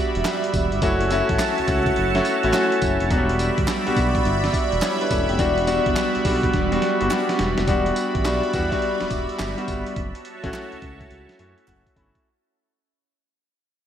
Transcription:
Already playing: G3 B3 D4 F#4 D5 E5 B5
0.15 E1, closed hi-hat
0.25 snare, clap, closed hi-hat, tambourine
0.44 closed hi-hat
0.54 E1, kick, closed hi-hat, tambourine
0.72 G1, closed hi-hat
0.82 F#1 A3 C#4 E4 F#4 C#5 A5, kick, closed hi-hat, tambourine
1.01 closed hi-hat
1.11 A3 C#4 E4 F#4, closed hi-hat, tambourine
1.29 A1, kick, closed hi-hat
1.39 snare, clap, closed hi-hat, tambourine
1.58 C#2, closed hi-hat
1.67 C#2 A3 C#4 E4 F#4, kick, closed hi-hat, tambourine
1.86 kick, closed hi-hat
1.96 F#1, closed hi-hat
2.15 A3 C#4 E4 F#4, snare, closed hi-hat
2.25 closed hi-hat, tambourine
2.43 A1 A3 C#4 E4 F#4, closed hi-hat
2.53 A3 C#4 E4 F#4, snare, clap, closed hi-hat, tambourine
2.72 closed hi-hat
2.82 F#1, kick, closed hi-hat, tambourine
3.00 F1, closed hi-hat
3.10 E1 F#3 G3 B3 D4 F#4 D5 E5 B5, kick, closed hi-hat, tambourine
3.17 G3
3.29 closed hi-hat
3.39 closed hi-hat, tambourine
3.58 G1, kick, closed hi-hat
3.68 snare, clap, closed hi-hat, tambourine
3.86 B1 G3 B3 D4 F#4, closed hi-hat
3.96 B1, kick, closed hi-hat, tambourine
4.15 kick, closed hi-hat
4.25 G1, closed hi-hat
4.44 snare, closed hi-hat
4.53 F#4 D5, kick, closed hi-hat, tambourine
4.72 E1, closed hi-hat
4.82 E4 C#5, snare, clap, closed hi-hat, tambourine
5.01 D4 B4, closed hi-hat
5.10 E1 C#4 A4, kick, closed hi-hat, tambourine
5.29 F1 B3 G4, closed hi-hat
5.39 E1 G3 B3 D4 F#4, kick, closed hi-hat, tambourine
5.58 closed hi-hat
5.67 G3 B3 D4 F#4, closed hi-hat, tambourine
5.86 G1, kick, closed hi-hat
5.96 snare, clap, closed hi-hat, tambourine
6.15 B1, closed hi-hat
6.25 B1 G3 B3 D4 F#4, kick, open hi-hat, tambourine
6.43 kick, closed hi-hat
6.53 E1, kick, snare, closed hi-hat
6.72 G3 B3 D4 F#4, closed hi-hat
6.82 snare, closed hi-hat
7.00 G1 G3 B3 D4 F#4, closed hi-hat
7.10 G3 B3 D4 F#4, snare, clap, closed hi-hat
7.29 snare, closed hi-hat
7.39 E1, snare, closed hi-hat
7.58 F1, snare, closed hi-hat
7.67 E1 G3 B3 D4 F#4 D5 E5 B5, kick, closed hi-hat, tambourine
7.86 closed hi-hat
7.96 closed hi-hat, tambourine
8.15 A1, kick, closed hi-hat
8.25 B1 G3 B3 D4 F#4, snare, clap, closed hi-hat, tambourine
8.43 closed hi-hat
8.53 E2 G3 B3 D4 F#4, kick, closed hi-hat, tambourine
8.72 G3 B3 D4 F#4, kick, closed hi-hat
8.82 closed hi-hat
9.01 E1, snare, closed hi-hat
9.10 E1, kick, closed hi-hat, tambourine
9.29 closed hi-hat
9.39 G1, snare, clap, closed hi-hat, tambourine
9.57 G3 B3 D4 F#4, closed hi-hat
9.68 G1, kick, closed hi-hat, tambourine
9.86 closed hi-hat
9.96 F#1 F#4 C#5 E5 A5, kick, closed hi-hat
10.15 closed hi-hat
10.25 closed hi-hat
10.43 A1 A3 C#4 E4 F#4, kick, closed hi-hat
10.54 snare, clap, closed hi-hat
10.72 C#2, closed hi-hat
10.82 C#2, kick, closed hi-hat
11.01 kick, closed hi-hat
11.11 C#2, closed hi-hat
11.29 snare, closed hi-hat
11.39 F#2 A3 C#4 E4 F#4 E5, closed hi-hat
11.58 closed hi-hat
11.68 F#1 F#5, kick, clap, closed hi-hat
11.87 kick, closed hi-hat
11.96 G1 A3 C#4 E4 F#4 B5, kick, closed hi-hat
12.15 kick, closed hi-hat

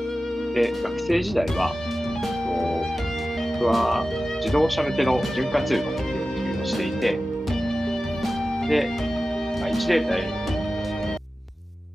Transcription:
Already playing: C2 A#3 C4 D#4 A#4
0.36 A#3 C4 D#4
0.73 snare
0.91 high tom
1.10 C2, mid tom
1.28 floor tom
1.47 D#2 D#3 A#3 F4 G4 D5, kick, floor tom, crash
1.86 A#3
2.04 A#1, floor tom
2.16 G#5
2.23 A#4 G5, snare
2.60 D#2 G4, floor tom
2.98 A#4 F5, kick, floor tom
3.36 A#3 D#5
3.54 floor tom
3.73 G4, snare
3.92 floor tom
4.11 A#1 A#4, floor tom
4.47 C2 C3 C4 D#4 A#4 D5, kick, floor tom
4.87 G3
5.04 A#1, floor tom
5.23 G4, snare
5.60 C2 D#4, floor tom
5.97 G4 C5, kick, floor tom
6.36 C2 G3
6.54 floor tom
6.73 D#4, snare
6.92 floor tom
7.11 A#4, floor tom
7.47 A#1 A#3 D#4 G4 D5, kick, floor tom
7.87 G4
8.04 G1, floor tom
8.23 A#3 G5, snare
8.61 A#1 G4 F5, floor tom
8.98 A#3 D#5, kick, floor tom
9.35 G4
9.54 floor tom
9.73 A#3, snare
10.10 G#1 G#3 A#4 C5 D5
10.47 G#1 D#4 D#5, kick, floor tom
10.84 C5
11.03 A#1, floor tom

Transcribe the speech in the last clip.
で、学生時代は、と僕は自動車向けの潤滑油の研究をしていて、で、まあ、1データやるのに、